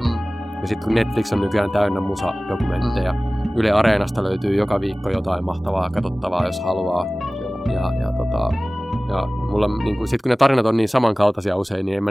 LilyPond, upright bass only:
\new Staff \with { instrumentName = "Upright bass" } { \clef bass \time 12/8 \key e \mixolydian \tempo 4. = 47 e,4 b,,16 r16 e,4 b,,8 b,,4 e,8 b,,4. | e,4 b,,16 r16 e,4 b,,8 b,,4 e,8 b,,4. | }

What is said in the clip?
Mm, Ja sitten kun Netflix on nykyään täynnä musadokumentteja, mm, mm, Yle Areenasta löytyy joka viikko jotain mahtavaa, katsottavaa, jos haluaa. kyllä. Ja, ja, tota, ja mulla, niin kuin, sit kun ne tarinat on niin samankaltaisia usein, niin en mä